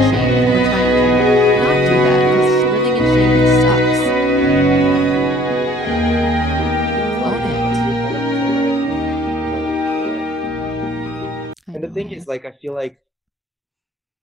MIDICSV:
0, 0, Header, 1, 10, 480
1, 0, Start_track
1, 0, Tempo, 715137
1, 79, Time_signature, 4, 2, 24, 8
1, 2958, Tempo, 730816
1, 4878, Tempo, 776197
1, 7478, End_track
2, 0, Start_track
2, 0, Title_t, "Violin section"
2, 0, Program_c, 0, 48
2, 0, Note_on_c, 0, 75, 62
2, 0, Note_on_c, 0, 84, 63
2, 73, Note_off_c, 0, 75, 0
2, 78, Note_off_c, 0, 84, 0
2, 81, Note_on_c, 0, 75, 74
2, 82, Note_off_c, 0, 75, 0
2, 82, Note_on_c, 0, 75, 77
2, 202, Note_on_c, 0, 78, 65
2, 319, Note_on_c, 0, 83, 72
2, 320, Note_off_c, 0, 78, 0
2, 439, Note_off_c, 0, 83, 0
2, 450, Note_on_c, 0, 87, 67
2, 560, Note_on_c, 0, 83, 70
2, 564, Note_off_c, 0, 87, 0
2, 679, Note_off_c, 0, 83, 0
2, 692, Note_on_c, 0, 78, 63
2, 798, Note_off_c, 0, 75, 0
2, 805, Note_off_c, 0, 78, 0
2, 806, Note_on_c, 0, 75, 64
2, 921, Note_off_c, 0, 75, 0
2, 922, Note_on_c, 0, 78, 63
2, 1039, Note_off_c, 0, 78, 0
2, 1043, Note_on_c, 0, 83, 65
2, 1150, Note_off_c, 0, 83, 0
2, 1152, Note_on_c, 0, 87, 60
2, 1273, Note_off_c, 0, 87, 0
2, 1280, Note_on_c, 0, 83, 69
2, 1396, Note_off_c, 0, 83, 0
2, 1396, Note_on_c, 0, 78, 59
2, 1515, Note_off_c, 0, 78, 0
2, 1516, Note_on_c, 0, 75, 64
2, 1635, Note_on_c, 0, 78, 55
2, 1636, Note_off_c, 0, 75, 0
2, 1754, Note_on_c, 0, 83, 55
2, 1755, Note_off_c, 0, 78, 0
2, 1875, Note_off_c, 0, 83, 0
2, 1878, Note_on_c, 0, 87, 57
2, 1995, Note_on_c, 0, 83, 63
2, 1996, Note_on_c, 0, 75, 62
2, 1997, Note_off_c, 0, 87, 0
2, 2107, Note_off_c, 0, 83, 0
2, 2116, Note_on_c, 0, 78, 58
2, 2228, Note_off_c, 0, 75, 0
2, 2236, Note_off_c, 0, 78, 0
2, 2236, Note_on_c, 0, 75, 60
2, 2351, Note_on_c, 0, 78, 55
2, 2355, Note_off_c, 0, 75, 0
2, 2473, Note_off_c, 0, 78, 0
2, 2477, Note_on_c, 0, 83, 60
2, 2595, Note_on_c, 0, 87, 60
2, 2596, Note_off_c, 0, 83, 0
2, 2703, Note_on_c, 0, 83, 57
2, 2715, Note_off_c, 0, 87, 0
2, 2830, Note_off_c, 0, 83, 0
2, 2834, Note_on_c, 0, 78, 53
2, 2957, Note_off_c, 0, 78, 0
2, 2959, Note_on_c, 0, 75, 58
2, 3070, Note_off_c, 0, 75, 0
2, 3079, Note_on_c, 0, 78, 55
2, 3196, Note_on_c, 0, 83, 61
2, 3198, Note_off_c, 0, 78, 0
2, 3309, Note_on_c, 0, 87, 53
2, 3316, Note_off_c, 0, 83, 0
2, 3432, Note_off_c, 0, 87, 0
2, 3433, Note_on_c, 0, 83, 54
2, 3553, Note_off_c, 0, 83, 0
2, 3553, Note_on_c, 0, 78, 48
2, 3673, Note_off_c, 0, 78, 0
2, 3676, Note_on_c, 0, 75, 54
2, 3789, Note_on_c, 0, 78, 55
2, 3794, Note_off_c, 0, 75, 0
2, 3909, Note_on_c, 0, 75, 61
2, 3910, Note_off_c, 0, 75, 0
2, 3910, Note_on_c, 0, 75, 56
2, 3911, Note_off_c, 0, 78, 0
2, 4026, Note_on_c, 0, 79, 47
2, 4146, Note_on_c, 0, 82, 50
2, 4149, Note_off_c, 0, 79, 0
2, 4268, Note_on_c, 0, 87, 46
2, 4270, Note_off_c, 0, 82, 0
2, 4389, Note_on_c, 0, 82, 48
2, 4391, Note_off_c, 0, 87, 0
2, 4509, Note_on_c, 0, 79, 47
2, 4512, Note_off_c, 0, 82, 0
2, 4625, Note_off_c, 0, 75, 0
2, 4633, Note_off_c, 0, 79, 0
2, 4633, Note_on_c, 0, 75, 46
2, 4756, Note_off_c, 0, 75, 0
2, 4758, Note_on_c, 0, 79, 47
2, 4879, Note_on_c, 0, 82, 42
2, 4880, Note_off_c, 0, 79, 0
2, 4986, Note_off_c, 0, 82, 0
2, 4996, Note_on_c, 0, 87, 40
2, 5110, Note_on_c, 0, 82, 46
2, 5111, Note_off_c, 0, 87, 0
2, 5223, Note_on_c, 0, 79, 43
2, 5226, Note_off_c, 0, 82, 0
2, 5343, Note_off_c, 0, 79, 0
2, 5349, Note_on_c, 0, 75, 41
2, 5465, Note_off_c, 0, 75, 0
2, 5465, Note_on_c, 0, 79, 36
2, 5584, Note_off_c, 0, 79, 0
2, 5588, Note_on_c, 0, 82, 37
2, 5707, Note_off_c, 0, 82, 0
2, 5711, Note_on_c, 0, 87, 37
2, 5830, Note_off_c, 0, 87, 0
2, 5830, Note_on_c, 0, 75, 40
2, 5833, Note_on_c, 0, 82, 44
2, 5944, Note_off_c, 0, 82, 0
2, 5953, Note_on_c, 0, 79, 39
2, 6071, Note_off_c, 0, 75, 0
2, 6073, Note_off_c, 0, 79, 0
2, 6078, Note_on_c, 0, 75, 39
2, 6196, Note_off_c, 0, 75, 0
2, 6199, Note_on_c, 0, 79, 39
2, 6318, Note_off_c, 0, 79, 0
2, 6328, Note_on_c, 0, 82, 40
2, 6443, Note_off_c, 0, 82, 0
2, 6443, Note_on_c, 0, 87, 34
2, 6561, Note_off_c, 0, 87, 0
2, 6562, Note_on_c, 0, 82, 36
2, 6681, Note_off_c, 0, 82, 0
2, 6688, Note_on_c, 0, 79, 36
2, 6803, Note_off_c, 0, 79, 0
2, 6811, Note_on_c, 0, 75, 41
2, 6917, Note_off_c, 0, 75, 0
2, 6932, Note_on_c, 0, 79, 36
2, 7046, Note_off_c, 0, 79, 0
2, 7055, Note_on_c, 0, 82, 39
2, 7167, Note_off_c, 0, 82, 0
2, 7174, Note_on_c, 0, 87, 35
2, 7286, Note_off_c, 0, 87, 0
2, 7294, Note_on_c, 0, 82, 35
2, 7406, Note_off_c, 0, 82, 0
2, 7412, Note_on_c, 0, 79, 37
2, 7478, Note_off_c, 0, 79, 0
2, 7478, End_track
3, 0, Start_track
3, 0, Title_t, "Flute"
3, 0, Program_c, 1, 73
3, 0, Note_on_c, 1, 72, 70
3, 74, Note_off_c, 1, 72, 0
3, 78, Note_on_c, 1, 75, 83
3, 1793, Note_off_c, 1, 75, 0
3, 1998, Note_on_c, 1, 75, 67
3, 3907, Note_on_c, 1, 79, 63
3, 3917, Note_off_c, 1, 75, 0
3, 5637, Note_off_c, 1, 79, 0
3, 5821, Note_on_c, 1, 79, 47
3, 7478, Note_off_c, 1, 79, 0
3, 7478, End_track
4, 0, Start_track
4, 0, Title_t, "Clarinet"
4, 0, Program_c, 2, 71
4, 0, Note_on_c, 2, 75, 80
4, 79, Note_off_c, 2, 75, 0
4, 83, Note_on_c, 2, 71, 71
4, 1971, Note_off_c, 2, 71, 0
4, 1999, Note_on_c, 2, 71, 60
4, 3797, Note_off_c, 2, 71, 0
4, 3908, Note_on_c, 2, 70, 55
4, 5613, Note_off_c, 2, 70, 0
4, 5829, Note_on_c, 2, 70, 39
4, 7478, Note_off_c, 2, 70, 0
4, 7478, End_track
5, 0, Start_track
5, 0, Title_t, "Viola section"
5, 0, Program_c, 3, 48
5, 0, Note_on_c, 3, 68, 66
5, 0, Note_on_c, 3, 75, 67
5, 80, Note_off_c, 3, 75, 0
5, 81, Note_off_c, 3, 68, 0
5, 83, Note_on_c, 3, 59, 76
5, 83, Note_on_c, 3, 66, 80
5, 1971, Note_off_c, 3, 59, 0
5, 1971, Note_off_c, 3, 66, 0
5, 1998, Note_on_c, 3, 71, 70
5, 1999, Note_on_c, 3, 66, 78
5, 3888, Note_off_c, 3, 71, 0
5, 3889, Note_off_c, 3, 66, 0
5, 3913, Note_on_c, 3, 70, 57
5, 3913, Note_on_c, 3, 79, 59
5, 5802, Note_off_c, 3, 70, 0
5, 5803, Note_off_c, 3, 79, 0
5, 5831, Note_on_c, 3, 67, 43
5, 5831, Note_on_c, 3, 70, 46
5, 7478, Note_off_c, 3, 67, 0
5, 7478, Note_off_c, 3, 70, 0
5, 7478, End_track
6, 0, Start_track
6, 0, Title_t, "Violin section"
6, 0, Program_c, 4, 48
6, 0, Note_on_c, 4, 68, 79
6, 77, Note_off_c, 4, 68, 0
6, 83, Note_on_c, 4, 66, 85
6, 321, Note_off_c, 4, 66, 0
6, 327, Note_on_c, 4, 71, 76
6, 555, Note_on_c, 4, 68, 77
6, 558, Note_off_c, 4, 71, 0
6, 797, Note_off_c, 4, 68, 0
6, 801, Note_on_c, 4, 66, 67
6, 1038, Note_off_c, 4, 66, 0
6, 1038, Note_on_c, 4, 71, 74
6, 1275, Note_off_c, 4, 71, 0
6, 1281, Note_on_c, 4, 68, 72
6, 1513, Note_off_c, 4, 68, 0
6, 1526, Note_on_c, 4, 70, 60
6, 1761, Note_off_c, 4, 70, 0
6, 1763, Note_on_c, 4, 71, 82
6, 2959, Note_on_c, 4, 66, 60
6, 2962, Note_off_c, 4, 71, 0
6, 3436, Note_off_c, 4, 66, 0
6, 3441, Note_on_c, 4, 68, 66
6, 4396, Note_off_c, 4, 68, 0
6, 4397, Note_on_c, 4, 67, 57
6, 4873, Note_off_c, 4, 67, 0
6, 4880, Note_on_c, 4, 67, 53
6, 5106, Note_off_c, 4, 67, 0
6, 5109, Note_on_c, 4, 70, 59
6, 5827, Note_off_c, 4, 70, 0
6, 5828, Note_on_c, 4, 67, 45
6, 7478, Note_off_c, 4, 67, 0
6, 7478, End_track
7, 0, Start_track
7, 0, Title_t, "Felt piano"
7, 0, Program_c, 5, 0
7, 0, Control_c, 5, 64, 127
7, 0, Note_on_c, 5, 60, 54
7, 0, Note_on_c, 5, 63, 55
7, 0, Note_on_c, 5, 68, 61
7, 88, Note_on_c, 5, 35, 62
7, 90, Control_c, 5, 64, 0
7, 93, Note_off_c, 5, 63, 0
7, 93, Note_off_c, 5, 68, 0
7, 97, Note_off_c, 5, 60, 0
7, 183, Control_c, 5, 64, 127
7, 327, Note_on_c, 5, 59, 47
7, 328, Note_on_c, 5, 66, 54
7, 540, Note_off_c, 5, 59, 0
7, 540, Note_off_c, 5, 66, 0
7, 565, Note_on_c, 5, 63, 45
7, 565, Note_on_c, 5, 66, 55
7, 778, Note_off_c, 5, 63, 0
7, 778, Note_off_c, 5, 66, 0
7, 805, Note_on_c, 5, 59, 49
7, 810, Note_on_c, 5, 66, 55
7, 1014, Note_off_c, 5, 35, 0
7, 1016, Note_off_c, 5, 59, 0
7, 1019, Note_off_c, 5, 66, 0
7, 1042, Note_on_c, 5, 42, 49
7, 1280, Note_on_c, 5, 59, 49
7, 1284, Note_on_c, 5, 66, 54
7, 1420, Note_off_c, 5, 42, 0
7, 1493, Note_off_c, 5, 59, 0
7, 1495, Note_off_c, 5, 66, 0
7, 1518, Note_on_c, 5, 63, 53
7, 1522, Note_on_c, 5, 66, 54
7, 1733, Note_off_c, 5, 63, 0
7, 1735, Note_off_c, 5, 66, 0
7, 1767, Note_on_c, 5, 59, 47
7, 1768, Note_on_c, 5, 66, 52
7, 1978, Note_off_c, 5, 59, 0
7, 1978, Note_off_c, 5, 66, 0
7, 2006, Control_c, 5, 64, 0
7, 2009, Note_on_c, 5, 35, 67
7, 2106, Control_c, 5, 64, 127
7, 2244, Note_on_c, 5, 59, 47
7, 2247, Note_on_c, 5, 66, 53
7, 2456, Note_off_c, 5, 59, 0
7, 2457, Note_off_c, 5, 66, 0
7, 2482, Note_on_c, 5, 63, 46
7, 2487, Note_on_c, 5, 66, 47
7, 2695, Note_off_c, 5, 63, 0
7, 2698, Note_off_c, 5, 66, 0
7, 2721, Note_on_c, 5, 59, 45
7, 2725, Note_on_c, 5, 66, 51
7, 2937, Note_off_c, 5, 59, 0
7, 2938, Note_off_c, 5, 35, 0
7, 2939, Note_off_c, 5, 66, 0
7, 2962, Note_on_c, 5, 59, 45
7, 3194, Note_off_c, 5, 59, 0
7, 3204, Note_on_c, 5, 59, 42
7, 3209, Note_on_c, 5, 66, 49
7, 3416, Note_off_c, 5, 59, 0
7, 3419, Note_off_c, 5, 66, 0
7, 3444, Note_on_c, 5, 63, 44
7, 3444, Note_on_c, 5, 66, 50
7, 3655, Note_off_c, 5, 63, 0
7, 3655, Note_off_c, 5, 66, 0
7, 3676, Note_on_c, 5, 59, 39
7, 3677, Note_on_c, 5, 66, 47
7, 3890, Note_off_c, 5, 59, 0
7, 3891, Note_off_c, 5, 66, 0
7, 3916, Note_on_c, 5, 39, 53
7, 3924, Control_c, 5, 64, 0
7, 4031, Control_c, 5, 64, 127
7, 4153, Note_on_c, 5, 58, 37
7, 4156, Note_on_c, 5, 79, 44
7, 4370, Note_off_c, 5, 58, 0
7, 4371, Note_off_c, 5, 79, 0
7, 4396, Note_on_c, 5, 63, 37
7, 4396, Note_on_c, 5, 67, 39
7, 4613, Note_off_c, 5, 63, 0
7, 4613, Note_off_c, 5, 67, 0
7, 4635, Note_on_c, 5, 58, 36
7, 4641, Note_on_c, 5, 67, 38
7, 4854, Note_off_c, 5, 39, 0
7, 4855, Note_off_c, 5, 58, 0
7, 4858, Note_off_c, 5, 67, 0
7, 4882, Note_on_c, 5, 46, 38
7, 5112, Note_on_c, 5, 58, 35
7, 5117, Note_on_c, 5, 67, 37
7, 5251, Note_off_c, 5, 46, 0
7, 5322, Note_off_c, 5, 58, 0
7, 5325, Note_off_c, 5, 67, 0
7, 5352, Note_on_c, 5, 63, 37
7, 5356, Note_on_c, 5, 67, 36
7, 5563, Note_off_c, 5, 63, 0
7, 5566, Note_off_c, 5, 67, 0
7, 5589, Note_on_c, 5, 58, 34
7, 5592, Note_on_c, 5, 67, 37
7, 5806, Note_off_c, 5, 58, 0
7, 5808, Note_off_c, 5, 67, 0
7, 5834, Note_on_c, 5, 39, 35
7, 5841, Control_c, 5, 64, 0
7, 5940, Control_c, 5, 64, 127
7, 6078, Note_on_c, 5, 58, 28
7, 6082, Note_on_c, 5, 67, 30
7, 6294, Note_off_c, 5, 58, 0
7, 6296, Note_off_c, 5, 67, 0
7, 6320, Note_on_c, 5, 63, 28
7, 6321, Note_on_c, 5, 67, 32
7, 6536, Note_off_c, 5, 63, 0
7, 6537, Note_off_c, 5, 67, 0
7, 6560, Note_on_c, 5, 58, 32
7, 6563, Note_on_c, 5, 67, 33
7, 6776, Note_off_c, 5, 58, 0
7, 6777, Note_off_c, 5, 39, 0
7, 6778, Note_off_c, 5, 67, 0
7, 6795, Note_on_c, 5, 58, 28
7, 7031, Note_off_c, 5, 58, 0
7, 7040, Note_on_c, 5, 58, 27
7, 7041, Note_on_c, 5, 67, 34
7, 7255, Note_off_c, 5, 58, 0
7, 7256, Note_off_c, 5, 67, 0
7, 7278, Note_on_c, 5, 63, 30
7, 7279, Note_on_c, 5, 67, 31
7, 7478, Note_off_c, 5, 63, 0
7, 7478, Note_off_c, 5, 67, 0
7, 7478, End_track
8, 0, Start_track
8, 0, Title_t, "Cello section"
8, 0, Program_c, 6, 48
8, 0, Note_on_c, 6, 60, 79
8, 80, Note_off_c, 6, 60, 0
8, 84, Note_on_c, 6, 59, 92
8, 801, Note_off_c, 6, 59, 0
8, 804, Note_on_c, 6, 68, 81
8, 1039, Note_off_c, 6, 68, 0
8, 1039, Note_on_c, 6, 66, 76
8, 1997, Note_off_c, 6, 66, 0
8, 2000, Note_on_c, 6, 63, 73
8, 2467, Note_off_c, 6, 63, 0
8, 2476, Note_on_c, 6, 63, 68
8, 2711, Note_off_c, 6, 63, 0
8, 2717, Note_on_c, 6, 61, 69
8, 3675, Note_off_c, 6, 61, 0
8, 3915, Note_on_c, 6, 58, 67
8, 4249, Note_off_c, 6, 58, 0
8, 4276, Note_on_c, 6, 61, 60
8, 4394, Note_on_c, 6, 59, 54
8, 4395, Note_off_c, 6, 61, 0
8, 4515, Note_off_c, 6, 59, 0
8, 4517, Note_on_c, 6, 58, 57
8, 4636, Note_on_c, 6, 56, 56
8, 4637, Note_off_c, 6, 58, 0
8, 4757, Note_on_c, 6, 59, 52
8, 4758, Note_off_c, 6, 56, 0
8, 4879, Note_off_c, 6, 59, 0
8, 4880, Note_on_c, 6, 58, 53
8, 5339, Note_on_c, 6, 61, 56
8, 5345, Note_off_c, 6, 58, 0
8, 5825, Note_off_c, 6, 61, 0
8, 5825, Note_on_c, 6, 63, 41
8, 7478, Note_off_c, 6, 63, 0
8, 7478, End_track
9, 0, Start_track
9, 0, Title_t, "French horn section"
9, 0, Program_c, 7, 60
9, 0, Note_on_c, 7, 60, 92
9, 84, Note_off_c, 7, 60, 0
9, 85, Note_on_c, 7, 59, 104
9, 787, Note_off_c, 7, 59, 0
9, 802, Note_on_c, 7, 68, 105
9, 1037, Note_on_c, 7, 66, 102
9, 1038, Note_off_c, 7, 68, 0
9, 1886, Note_off_c, 7, 66, 0
9, 2000, Note_on_c, 7, 63, 92
9, 2467, Note_off_c, 7, 63, 0
9, 2477, Note_on_c, 7, 63, 74
9, 2712, Note_off_c, 7, 63, 0
9, 2715, Note_on_c, 7, 61, 89
9, 3674, Note_off_c, 7, 61, 0
9, 3913, Note_on_c, 7, 58, 72
9, 4248, Note_off_c, 7, 58, 0
9, 4284, Note_on_c, 7, 61, 70
9, 4398, Note_on_c, 7, 59, 64
9, 4399, Note_off_c, 7, 61, 0
9, 4514, Note_off_c, 7, 59, 0
9, 4526, Note_on_c, 7, 58, 65
9, 4642, Note_off_c, 7, 58, 0
9, 4644, Note_on_c, 7, 56, 60
9, 4761, Note_off_c, 7, 56, 0
9, 4767, Note_on_c, 7, 59, 60
9, 4884, Note_off_c, 7, 59, 0
9, 4888, Note_on_c, 7, 58, 68
9, 5348, Note_on_c, 7, 61, 67
9, 5349, Note_off_c, 7, 58, 0
9, 5824, Note_on_c, 7, 63, 52
9, 5829, Note_off_c, 7, 61, 0
9, 7478, Note_off_c, 7, 63, 0
9, 7478, End_track
10, 0, Start_track
10, 0, Title_t, "Double bass section"
10, 0, Program_c, 8, 48
10, 84, Note_on_c, 8, 35, 81
10, 481, Note_off_c, 8, 35, 0
10, 1041, Note_on_c, 8, 30, 73
10, 1436, Note_off_c, 8, 30, 0
10, 2002, Note_on_c, 8, 35, 69
10, 2398, Note_off_c, 8, 35, 0
10, 2960, Note_on_c, 8, 30, 68
10, 3357, Note_off_c, 8, 30, 0
10, 3911, Note_on_c, 8, 39, 66
10, 4312, Note_off_c, 8, 39, 0
10, 4878, Note_on_c, 8, 34, 56
10, 5265, Note_off_c, 8, 34, 0
10, 5824, Note_on_c, 8, 39, 49
10, 6232, Note_off_c, 8, 39, 0
10, 6795, Note_on_c, 8, 34, 39
10, 7197, Note_off_c, 8, 34, 0
10, 7478, End_track
0, 0, End_of_file